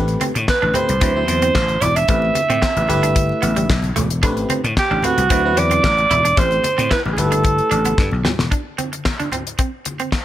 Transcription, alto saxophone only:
0, 0, Header, 1, 2, 480
1, 0, Start_track
1, 0, Tempo, 535714
1, 1871, Time_signature, 4, 2, 24, 8
1, 9180, End_track
2, 0, Start_track
2, 0, Title_t, "Alto saxophone"
2, 0, Program_c, 0, 65
2, 444, Note_on_c, 0, 71, 96
2, 678, Note_on_c, 0, 72, 100
2, 691, Note_off_c, 0, 71, 0
2, 1629, Note_on_c, 0, 74, 98
2, 1643, Note_off_c, 0, 72, 0
2, 1759, Note_on_c, 0, 76, 98
2, 1773, Note_off_c, 0, 74, 0
2, 3551, Note_off_c, 0, 76, 0
2, 4291, Note_on_c, 0, 67, 96
2, 4524, Note_on_c, 0, 66, 104
2, 4538, Note_off_c, 0, 67, 0
2, 5003, Note_on_c, 0, 74, 127
2, 5016, Note_off_c, 0, 66, 0
2, 5724, Note_on_c, 0, 72, 111
2, 5737, Note_off_c, 0, 74, 0
2, 6197, Note_off_c, 0, 72, 0
2, 6205, Note_on_c, 0, 71, 92
2, 6283, Note_off_c, 0, 71, 0
2, 6384, Note_on_c, 0, 68, 66
2, 6444, Note_on_c, 0, 69, 98
2, 6458, Note_off_c, 0, 68, 0
2, 7397, Note_off_c, 0, 69, 0
2, 9180, End_track
0, 0, End_of_file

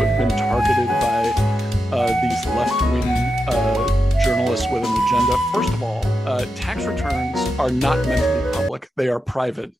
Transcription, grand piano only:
0, 0, Header, 1, 2, 480
1, 0, Start_track
1, 0, Tempo, 358209
1, 886, Time_signature, 3, 2, 24, 8
1, 11639, End_track
2, 0, Start_track
2, 0, Title_t, "Grand piano"
2, 0, Program_c, 0, 0
2, 0, Note_on_c, 0, 57, 58
2, 0, Note_on_c, 0, 62, 45
2, 0, Note_on_c, 0, 67, 50
2, 0, Note_on_c, 0, 72, 57
2, 197, Note_off_c, 0, 57, 0
2, 198, Note_off_c, 0, 62, 0
2, 207, Note_off_c, 0, 67, 0
2, 207, Note_off_c, 0, 72, 0
2, 230, Note_on_c, 0, 56, 58
2, 239, Note_on_c, 0, 61, 62
2, 245, Note_on_c, 0, 66, 60
2, 259, Note_on_c, 0, 71, 66
2, 650, Note_off_c, 0, 56, 0
2, 654, Note_off_c, 0, 61, 0
2, 657, Note_off_c, 0, 66, 0
2, 664, Note_off_c, 0, 71, 0
2, 1172, Note_on_c, 0, 56, 68
2, 1185, Note_on_c, 0, 61, 66
2, 1189, Note_on_c, 0, 66, 57
2, 1200, Note_on_c, 0, 71, 77
2, 1338, Note_off_c, 0, 56, 0
2, 1345, Note_off_c, 0, 61, 0
2, 1347, Note_off_c, 0, 66, 0
2, 1353, Note_off_c, 0, 71, 0
2, 1820, Note_on_c, 0, 56, 63
2, 1827, Note_on_c, 0, 61, 52
2, 1830, Note_on_c, 0, 66, 48
2, 1840, Note_on_c, 0, 71, 63
2, 2557, Note_off_c, 0, 56, 0
2, 2560, Note_off_c, 0, 61, 0
2, 2562, Note_off_c, 0, 66, 0
2, 2567, Note_off_c, 0, 71, 0
2, 3288, Note_on_c, 0, 56, 58
2, 3293, Note_on_c, 0, 61, 54
2, 3304, Note_on_c, 0, 66, 50
2, 3310, Note_on_c, 0, 71, 68
2, 3761, Note_on_c, 0, 59, 68
2, 3767, Note_on_c, 0, 64, 58
2, 3770, Note_on_c, 0, 69, 63
2, 3785, Note_on_c, 0, 75, 78
2, 4011, Note_off_c, 0, 56, 0
2, 4013, Note_off_c, 0, 61, 0
2, 4019, Note_off_c, 0, 66, 0
2, 4022, Note_off_c, 0, 71, 0
2, 4038, Note_off_c, 0, 59, 0
2, 4041, Note_off_c, 0, 64, 0
2, 4043, Note_off_c, 0, 69, 0
2, 4050, Note_off_c, 0, 75, 0
2, 4706, Note_on_c, 0, 56, 61
2, 4711, Note_on_c, 0, 61, 60
2, 4725, Note_on_c, 0, 66, 59
2, 4729, Note_on_c, 0, 73, 72
2, 5439, Note_off_c, 0, 56, 0
2, 5441, Note_off_c, 0, 61, 0
2, 5449, Note_off_c, 0, 66, 0
2, 5451, Note_off_c, 0, 73, 0
2, 5977, Note_on_c, 0, 57, 65
2, 5984, Note_on_c, 0, 63, 61
2, 5985, Note_on_c, 0, 68, 65
2, 5994, Note_on_c, 0, 73, 77
2, 6140, Note_off_c, 0, 57, 0
2, 6143, Note_off_c, 0, 63, 0
2, 6144, Note_off_c, 0, 68, 0
2, 6149, Note_off_c, 0, 73, 0
2, 7422, Note_on_c, 0, 54, 69
2, 7436, Note_on_c, 0, 59, 59
2, 7438, Note_on_c, 0, 64, 65
2, 7438, Note_on_c, 0, 69, 76
2, 7582, Note_off_c, 0, 54, 0
2, 7589, Note_off_c, 0, 59, 0
2, 7590, Note_off_c, 0, 64, 0
2, 7590, Note_off_c, 0, 69, 0
2, 8085, Note_on_c, 0, 56, 54
2, 8086, Note_on_c, 0, 61, 41
2, 8100, Note_on_c, 0, 66, 41
2, 8107, Note_on_c, 0, 71, 53
2, 8808, Note_off_c, 0, 56, 0
2, 8808, Note_off_c, 0, 61, 0
2, 8815, Note_off_c, 0, 66, 0
2, 8819, Note_off_c, 0, 71, 0
2, 9036, Note_on_c, 0, 54, 52
2, 9050, Note_on_c, 0, 65, 50
2, 9052, Note_on_c, 0, 59, 48
2, 9063, Note_on_c, 0, 70, 55
2, 9314, Note_off_c, 0, 54, 0
2, 9321, Note_off_c, 0, 65, 0
2, 9322, Note_off_c, 0, 59, 0
2, 9327, Note_off_c, 0, 70, 0
2, 9827, Note_on_c, 0, 54, 70
2, 9831, Note_on_c, 0, 59, 65
2, 9846, Note_on_c, 0, 70, 74
2, 9847, Note_on_c, 0, 65, 61
2, 9984, Note_off_c, 0, 54, 0
2, 9986, Note_off_c, 0, 59, 0
2, 9993, Note_off_c, 0, 70, 0
2, 9994, Note_off_c, 0, 65, 0
2, 10478, Note_on_c, 0, 58, 56
2, 10485, Note_on_c, 0, 63, 45
2, 10489, Note_on_c, 0, 68, 43
2, 10496, Note_on_c, 0, 73, 58
2, 10943, Note_off_c, 0, 58, 0
2, 10951, Note_off_c, 0, 63, 0
2, 10954, Note_off_c, 0, 68, 0
2, 10963, Note_off_c, 0, 73, 0
2, 10963, Note_on_c, 0, 58, 62
2, 10971, Note_on_c, 0, 63, 65
2, 10974, Note_on_c, 0, 68, 56
2, 10983, Note_on_c, 0, 73, 68
2, 11639, Note_off_c, 0, 58, 0
2, 11639, Note_off_c, 0, 63, 0
2, 11639, Note_off_c, 0, 68, 0
2, 11639, Note_off_c, 0, 73, 0
2, 11639, End_track
0, 0, End_of_file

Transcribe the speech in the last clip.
have been targeted by uh, these left wing uh, journalists with an agenda. First of all, uh, tax returns are not meant to be public, they are private.